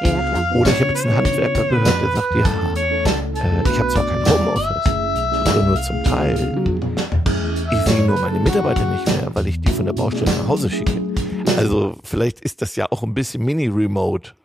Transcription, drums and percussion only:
0.05 kick loud
0.05 closed hi-hat medium
0.35 closed hi-hat medium
0.65 kick medium
0.65 snare loud
0.65 closed hi-hat medium
0.65 tambourine loud
0.95 closed hi-hat medium
1.25 kick medium
1.25 closed hi-hat medium
1.55 kick medium
1.55 closed hi-hat medium
1.85 snare loud
1.85 closed hi-hat medium
1.85 tambourine loud
2.15 closed hi-hat medium
2.45 kick loud
2.45 closed hi-hat medium
2.75 closed hi-hat medium
3.05 kick medium
3.05 snare loud
3.05 closed hi-hat medium
3.05 tambourine loud
3.35 closed hi-hat medium
3.65 kick medium
3.65 closed hi-hat medium
3.96 kick medium
3.96 closed hi-hat medium
4.25 snare loud
4.25 closed hi-hat medium
4.25 tambourine loud
4.56 closed hi-hat medium
4.86 kick loud
4.86 closed hi-hat medium
5.16 closed hi-hat medium
5.32 snare soft
5.46 kick medium
5.46 snare loud
5.46 closed hi-hat medium
5.46 tambourine loud
5.76 closed hi-hat medium
6.06 kick medium
6.06 closed hi-hat medium
6.36 closed hi-hat medium
6.66 kick medium
6.82 mid tom medium
6.97 snare medium
7.12 floor tom medium
7.26 kick loud
7.26 crash medium
7.56 closed hi-hat medium
7.86 kick medium
7.86 snare loud
7.86 closed hi-hat medium
7.86 tambourine loud
8.16 closed hi-hat medium
8.46 kick medium
8.46 closed hi-hat medium
8.76 kick medium
8.76 closed hi-hat medium
9.06 snare loud
9.06 closed hi-hat medium
9.06 tambourine loud
9.36 closed hi-hat medium
9.66 kick loud
9.66 closed hi-hat medium
9.97 closed hi-hat medium
10.13 snare soft
10.26 kick medium
10.26 snare loud
10.26 closed hi-hat medium
10.26 tambourine loud
10.56 closed hi-hat medium
10.86 kick medium
10.86 closed hi-hat medium
11.17 kick medium
11.17 closed hi-hat medium
11.46 snare loud
11.46 closed hi-hat medium
11.46 tambourine loud

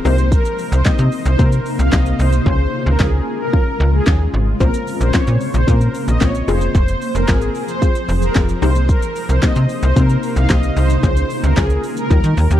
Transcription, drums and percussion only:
0.05 open hi-hat medium
0.05 shaker medium
0.18 closed hi-hat medium
0.18 shaker medium
0.32 kick loud
0.32 shaker medium
0.45 closed hi-hat medium
0.45 shaker medium
0.59 open hi-hat medium
0.59 shaker medium
0.72 closed hi-hat medium
0.72 shaker medium
0.85 kick loud
0.85 snare medium
0.85 clap medium
0.85 clap loud
0.85 shaker medium
0.99 closed hi-hat medium
0.99 shaker medium
1.12 open hi-hat medium
1.12 shaker medium
1.25 closed hi-hat medium
1.25 shaker medium
1.39 kick loud
1.39 shaker medium
1.52 closed hi-hat medium
1.52 shaker medium
1.66 open hi-hat medium
1.66 shaker medium
1.79 closed hi-hat medium
1.79 shaker medium
1.93 kick loud
1.93 snare medium
1.93 clap loud
1.93 shaker medium
2.06 closed hi-hat medium
2.06 shaker medium
2.20 open hi-hat medium
2.20 shaker medium
2.33 closed hi-hat medium
2.33 shaker medium
2.46 kick loud
3.00 kick loud
3.00 snare medium
3.00 clap medium
3.00 clap loud
3.53 kick loud
4.07 kick loud
4.07 snare medium
4.07 clap loud
4.07 clap medium
4.60 kick loud
4.60 shaker medium
4.74 closed hi-hat medium
4.74 shaker medium
4.87 open hi-hat medium
4.87 shaker medium
5.01 closed hi-hat medium
5.01 shaker medium
5.14 kick loud
5.14 snare medium
5.14 clap medium
5.14 clap loud
5.14 shaker medium
5.27 closed hi-hat medium
5.27 shaker medium
5.41 open hi-hat medium
5.41 shaker medium
5.54 closed hi-hat medium
5.54 shaker medium
5.68 kick loud
5.68 shaker medium
5.81 closed hi-hat medium
5.81 shaker medium
5.94 open hi-hat medium
5.94 shaker medium
6.08 closed hi-hat medium
6.08 shaker medium
6.21 kick loud
6.21 snare medium
6.21 clap loud
6.21 clap medium
6.21 shaker medium
6.35 closed hi-hat medium
6.35 shaker medium
6.48 open hi-hat medium
6.48 shaker medium
6.61 closed hi-hat medium
6.61 shaker medium
6.75 kick loud
6.75 shaker medium
6.88 closed hi-hat medium
6.88 shaker medium
7.02 open hi-hat medium
7.02 shaker medium
7.15 closed hi-hat medium
7.15 shaker medium
7.28 kick loud
7.28 snare medium
7.28 clap medium
7.28 clap loud
7.28 shaker medium
7.41 closed hi-hat medium
7.41 shaker medium
7.55 open hi-hat medium
7.55 shaker medium
7.68 closed hi-hat medium
7.68 shaker medium
7.82 kick loud
7.82 shaker medium
7.95 closed hi-hat medium
7.95 shaker medium
8.09 open hi-hat medium
8.09 shaker medium
8.22 closed hi-hat medium
8.22 shaker medium
8.35 kick loud
8.35 snare medium
8.35 clap loud
8.35 clap medium
8.35 shaker medium
8.49 closed hi-hat medium
8.49 shaker medium
8.62 open hi-hat medium
8.62 shaker medium
8.75 closed hi-hat medium
8.75 shaker medium
8.89 kick loud
8.89 shaker medium
9.02 closed hi-hat medium
9.02 shaker medium
9.16 open hi-hat medium
9.16 shaker medium
9.29 closed hi-hat medium
9.29 shaker medium
9.42 kick loud
9.42 snare medium
9.42 clap medium
9.42 clap loud
9.42 shaker medium
9.56 closed hi-hat medium
9.56 shaker medium
9.69 open hi-hat medium
9.69 shaker medium
9.83 closed hi-hat medium
9.83 shaker medium
9.96 kick loud
9.96 shaker medium
10.10 closed hi-hat medium
10.10 shaker medium
10.23 open hi-hat medium
10.23 shaker medium
10.36 closed hi-hat medium
10.36 shaker medium
10.50 kick loud
10.50 snare medium
10.50 clap loud
10.50 clap medium
10.50 shaker medium
10.63 closed hi-hat medium
10.63 shaker medium
10.77 open hi-hat medium
10.77 shaker medium
10.90 closed hi-hat medium
10.90 shaker medium
11.03 kick loud
11.03 shaker medium
11.17 closed hi-hat medium
11.17 shaker medium
11.30 open hi-hat medium
11.30 shaker medium
11.44 closed hi-hat medium
11.44 shaker medium
11.57 kick loud
11.57 snare medium
11.57 clap medium
11.57 clap loud
11.57 shaker medium
11.70 closed hi-hat medium
11.70 shaker medium
11.83 open hi-hat medium
11.83 shaker medium
11.97 closed hi-hat medium
11.97 shaker medium
12.11 kick loud
12.11 shaker medium
12.24 closed hi-hat medium
12.24 shaker medium
12.37 open hi-hat medium
12.37 shaker medium
12.51 closed hi-hat medium
12.51 shaker medium

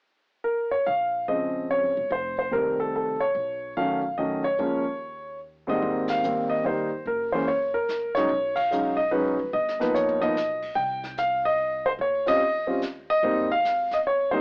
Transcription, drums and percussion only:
5.82 brush sweep soft
6.08 snare medium
6.08 ride medium
6.24 hi-hat pedal medium
7.07 brush sweep soft
7.88 snare soft
7.88 hi-hat pedal soft
8.16 snare soft
8.31 brush sweep soft
8.56 kick medium
8.56 ride medium
8.72 hi-hat pedal soft
9.69 snare soft
9.81 snare soft
9.95 hi-hat pedal medium
9.95 high tom medium
10.09 floor tom medium
10.22 floor tom medium
10.37 snare medium
10.37 hi-hat pedal soft
10.62 kick medium
10.62 crash medium
10.77 brush sweep soft
11.04 snare soft
11.17 snare soft
11.17 hi-hat pedal soft
12.01 brush sweep soft
12.27 kick medium
12.27 ride medium
12.82 snare medium
12.82 hi-hat pedal soft
13.24 brush sweep soft
13.65 snare soft
13.65 hi-hat pedal medium
13.91 snare soft

